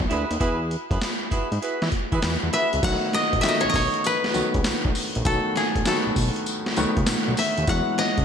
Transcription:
0.00 analog synth bass B1, kick
0.10 analog synth bass D2, horn section E4 F#4 G#4 B4, closed hi-hat
0.31 analog synth bass D#2, closed hi-hat
0.40 analog synth bass E2, horn section E4 F#4 G#4 B4, kick, closed hi-hat
0.71 closed hi-hat
0.91 analog synth bass F#2, horn section E4 F#4 G#4 B4, kick, closed hi-hat
1.01 snare, clap, closed hi-hat
1.31 analog synth bass G#2, horn section E4 F#4 G#4 B4, kick, closed hi-hat
1.52 analog synth bass G#2, closed hi-hat
1.62 horn section E4 F#4 G#4 B4, closed hi-hat
1.82 analog synth bass E3, snare
1.92 kick, closed hi-hat
2.12 analog synth bass E3, horn section E4 F#4 G#4 B4, kick, closed hi-hat
2.22 analog synth bass E2, snare, clap, closed hi-hat
2.43 analog synth bass E2
2.53 horn section E4 F#4 G#4 B4, koto E5, closed hi-hat
2.73 analog synth bass C#2, closed hi-hat
2.82 analog synth bass B1, grand piano D#3 F#3 A3 B3 F#4, koto F#5, kick, closed hi-hat, crash, tambourine
3.13 koto D#5, snare, closed hi-hat
3.33 analog synth bass A1, kick, closed hi-hat
3.41 grand piano D#3 F#3 A3 B3 F#4, koto E5, snare, clap, closed hi-hat, tambourine
3.49 koto D#5
3.61 analog synth bass B1, koto C#5
3.69 koto D#5
3.74 analog synth bass B1, koto C#5, kick, open hi-hat, tambourine
3.94 closed hi-hat
4.04 koto B4, closed hi-hat, tambourine
4.24 snare
4.34 analog synth bass C#2, grand piano D#3 F#3 A3 B3 F#4, closed hi-hat, tambourine
4.54 analog synth bass C#2, kick, closed hi-hat
4.64 analog synth bass B1, snare, clap, closed hi-hat, tambourine
4.85 analog synth bass B1, kick
4.95 open hi-hat, tambourine
5.15 analog synth bass A#1, closed hi-hat
5.25 analog synth bass B1, grand piano D#3 F#3 A3 B3 F#4, koto A4, kick, closed hi-hat, tambourine
5.56 koto G#4, snare, closed hi-hat
5.76 analog synth bass A1, kick, closed hi-hat
5.85 grand piano D#3 F#3 A3 B3 F#4, koto A4, snare, clap, closed hi-hat, tambourine
6.07 analog synth bass B1
6.16 analog synth bass B1, kick, open hi-hat, tambourine
6.36 closed hi-hat
6.46 closed hi-hat, tambourine
6.66 snare
6.76 analog synth bass C#2, grand piano D#3 F#3 A3 B3 F#4, closed hi-hat, tambourine
6.97 analog synth bass C#2, kick, closed hi-hat
7.06 analog synth bass B1, snare, clap, closed hi-hat, tambourine
7.28 analog synth bass B1
7.37 koto E5, open hi-hat, tambourine
7.58 analog synth bass D#2, closed hi-hat
7.67 analog synth bass E2, grand piano E3 F#3 G#3 B3 F#4, koto F#5, kick, closed hi-hat, tambourine
7.98 koto D#5, snare, closed hi-hat
8.18 analog synth bass C#2, kick, closed hi-hat

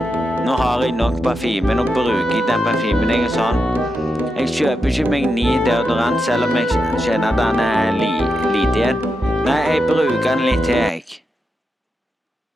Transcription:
Already playing: alto saxophone A3, cornet A4
0.05 davul high
0.13 tuba E2, davul high
0.26 davul high
0.37 euphonium E3, trombone C4, davul high
0.49 davul high
0.57 tuba A1, davul high, davul low
0.71 davul high
0.79 euphonium E3, trombone C4, davul high
1.00 tuba E2, davul low
1.21 euphonium E3, trombone C4, davul high
1.40 euphonium E3, trombone C4, davul high
1.53 davul high
1.61 tuba A1, alto saxophone G4, cornet G4, davul low
1.83 euphonium E3, trombone C4, davul high
1.87 alto saxophone A4, cornet A4
1.96 davul high
2.05 tuba E2, alto saxophone B4, cornet B4, davul high
2.19 davul high
2.27 euphonium E3, trombone C4, davul high
2.49 tuba A1, alto saxophone C5, cornet C5, davul high
2.62 davul high
2.70 euphonium E3, trombone C4, davul high
2.91 tuba E2, cornet B4, alto saxophone B4, davul low
3.04 davul high
3.10 euphonium E3, trombone C4, davul high
3.31 euphonium E3, trombone C4, cornet A4, alto saxophone A4, davul high
3.43 davul high
3.51 tuba B1, alto saxophone F#4, cornet F#4, davul low
3.73 euphonium D#3, trombone B3, alto saxophone G4, cornet G4, davul high
3.85 alto saxophone G4, cornet G4, davul high
3.94 tuba D#2, cornet F#4, alto saxophone F#4, davul high
4.08 davul high
4.17 euphonium D#3, trombone B3, davul high
4.39 tuba E2, davul high
4.52 davul high
4.60 euphonium G3, trombone B3, davul high
4.82 tuba B1, davul low
4.93 davul high
5.02 euphonium G3, trombone B3, davul high
5.20 euphonium G3, trombone B3
5.24 davul high
5.33 davul high
5.42 tuba A1, cornet A4, alto saxophone A4, davul low
5.64 euphonium E3, trombone C4, cornet B4, davul high
5.68 alto saxophone B4 C5, cornet C5
5.76 cornet B4, alto saxophone B4, davul high
5.85 tuba E2, cornet C5, alto saxophone C5, davul high
5.95 davul high
6.07 euphonium E3, trombone C4, davul high
6.27 tuba A1, cornet B4, alto saxophone B4, davul high
6.38 davul high
6.50 euphonium E3, trombone C4, davul high
6.71 tuba E2, cornet A4, alto saxophone A4, davul low
6.83 davul high
6.91 trombone C4, cornet B4, davul high
6.95 euphonium E3, alto saxophone B4
7.10 trombone C4, cornet A4, davul high
7.14 euphonium E3, alto saxophone A4
7.23 davul high
7.30 tuba B1, cornet G4, davul low
7.36 alto saxophone G4
7.43 davul high
7.52 trombone B3, davul high
7.56 euphonium D#3
7.65 davul high
7.72 tuba F#2, cornet A4, davul high
7.76 alto saxophone A4
7.87 davul high
7.98 euphonium D#3, trombone B3, cornet A4, alto saxophone A4, davul high
8.18 tuba E2, cornet G4, alto saxophone G4, davul high, davul low
8.31 davul high
8.41 euphonium G3, trombone B3, davul high
8.54 davul high
8.62 tuba B1, davul low
8.74 davul high
8.82 euphonium G3, trombone B3, davul high
9.01 euphonium G3, trombone B3, davul high
9.21 tuba A1, alto saxophone G4, cornet G4, davul low
9.43 euphonium E3, trombone C4, alto saxophone A4, cornet A4, davul high
9.57 davul high
9.64 tuba E2, alto saxophone B4, cornet B4, davul high
9.78 davul high
9.86 euphonium E3, trombone C4
9.91 davul high
10.07 tuba A1, alto saxophone C5, cornet C5, davul high
10.20 davul high
10.28 euphonium E3, trombone C4
10.51 tuba E2, alto saxophone B4, cornet B4, davul low
10.63 davul high
10.71 euphonium E3, trombone C4, davul high

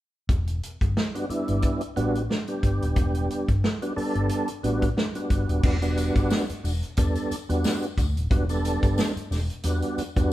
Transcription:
0.29 fingered electric bass E1, kick, closed hi-hat
0.47 closed hi-hat
0.63 closed hi-hat
0.81 fingered electric bass G1, kick, closed hi-hat
0.97 snare
1.15 tonewheel organ G3 B3 D4 F#4, closed hi-hat
1.29 tonewheel organ G3 B3 D4 E4, muted fingered electric bass stroke, closed hi-hat
1.48 fingered electric bass G1, closed hi-hat
1.62 kick, closed hi-hat
1.81 closed hi-hat
1.96 fingered electric bass A1, tonewheel organ G3 B3 D4 F#4, closed hi-hat
2.15 closed hi-hat
2.30 tonewheel organ D4 F#4, snare
2.47 tonewheel organ G3 B3 D4 G4, closed hi-hat
2.63 fingered electric bass G1, kick, closed hi-hat
2.82 fingered electric bass D#1, closed hi-hat
2.96 fingered electric bass E1, kick, closed hi-hat
3.15 closed hi-hat
3.30 closed hi-hat
3.48 fingered electric bass G1, kick, closed hi-hat
3.64 snare
3.82 tonewheel organ G3 B3 D4 F#4, closed hi-hat
3.96 tonewheel organ G3 B3 D4 A4, muted fingered electric bass stroke, open hi-hat
4.15 fingered electric bass G1, closed hi-hat
4.29 closed hi-hat
4.48 closed hi-hat
4.63 fingered electric bass A1, tonewheel organ G3 B3 D4 F#4, closed hi-hat
4.82 kick, closed hi-hat
4.97 tonewheel organ D4 F#4, snare
5.15 tonewheel organ G3 B3 D4 F#4, closed hi-hat
5.30 fingered electric bass G1, kick, closed hi-hat
5.49 fingered electric bass D#1, closed hi-hat
5.63 fingered electric bass E1, tonewheel organ G3 B3 D4 F#4, kick, crash
5.82 tonewheel organ G3 B3 D4 F#4, closed hi-hat, tambourine
5.97 closed hi-hat, tambourine
6.16 fingered electric bass G1, kick, closed hi-hat, tambourine
6.30 snare, tambourine
6.49 muted fingered electric bass stroke, closed hi-hat
6.64 fingered electric bass E1, tonewheel organ D4 F#4, open hi-hat, tambourine
6.83 closed hi-hat
6.97 fingered electric bass E2, tonewheel organ G3 B3 D4 A4, kick, closed hi-hat, tambourine
7.15 closed hi-hat, tambourine
7.31 muted fingered electric bass stroke, closed hi-hat, tambourine
7.49 fingered electric bass E2, tonewheel organ G3 B3 D4 F#4, closed hi-hat, tambourine
7.64 snare, tambourine
7.82 closed hi-hat, tambourine
7.97 fingered electric bass D2, tonewheel organ D4 F#4, kick, closed hi-hat, tambourine
8.16 fingered electric bass D#1, closed hi-hat
8.30 fingered electric bass E1, tonewheel organ G3 B3 D4 F#4, kick, closed hi-hat
8.49 tonewheel organ G3 B3 D4 A4, closed hi-hat, tambourine
8.65 closed hi-hat, tambourine
8.83 fingered electric bass G1, kick, closed hi-hat, tambourine
8.98 snare, tambourine
9.16 muted fingered electric bass stroke, closed hi-hat
9.31 fingered electric bass E1, tonewheel organ D4 G4, snare, open hi-hat, tambourine
9.50 closed hi-hat
9.63 fingered electric bass E2, tonewheel organ G3 B3 D4 F#4, closed hi-hat, tambourine
9.82 closed hi-hat
9.98 muted fingered electric bass stroke, closed hi-hat, tambourine
10.16 fingered electric bass E2, tonewheel organ G3 B3 D4 F#4, kick, closed hi-hat, tambourine

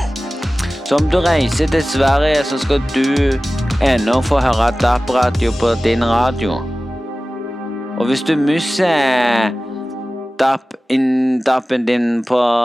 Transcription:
Already playing: analog polysynth G#3 C4 D4 F4
0.16 analog polysynth G#3 C4 D4 F4, open hi-hat
0.29 analog polysynth G#3 C4 D4 F4, closed hi-hat
0.43 kick, snare, closed hi-hat
0.58 fingered electric bass F2, closed hi-hat
0.70 open hi-hat
0.86 closed hi-hat
0.97 fingered electric bass F1, analog polysynth G#3 C4 D#4 G4, kick, closed hi-hat
1.25 fingered electric bass F1, open hi-hat
1.40 fingered electric bass A#1, closed hi-hat
1.52 kick, snare, closed hi-hat
1.67 fingered electric bass F2, closed hi-hat
1.80 open hi-hat
1.95 fingered electric bass F1, closed hi-hat
2.08 kick, closed hi-hat
2.33 analog polysynth G#3 C4 D#4 G4, open hi-hat
2.50 closed hi-hat
2.62 kick, snare, closed hi-hat
2.77 fingered electric bass C2
2.89 open hi-hat
3.04 closed hi-hat
3.15 fingered electric bass F1, analog polysynth G#3 C4 D#4 G4, kick, closed hi-hat
3.32 closed hi-hat
3.44 fingered electric bass F1, open hi-hat
3.59 fingered electric bass A#1, closed hi-hat
3.71 kick, snare, closed hi-hat
3.86 fingered electric bass F2, closed hi-hat
3.98 open hi-hat
4.13 fingered electric bass F1, closed hi-hat
4.26 kick, snare, closed hi-hat
4.40 fingered electric bass C2, closed hi-hat
4.53 kick, open hi-hat
4.67 analog polysynth G#3 C4 D#4 G#4, closed hi-hat
4.80 kick, snare, closed hi-hat
4.95 closed hi-hat
5.07 analog polysynth G#3 C4 D#4 G4, muted fingered electric bass stroke, open hi-hat
5.22 fingered electric bass F2, closed hi-hat
5.33 fingered electric bass F1, analog polysynth G#3 C4 D#4 G4, kick, crash

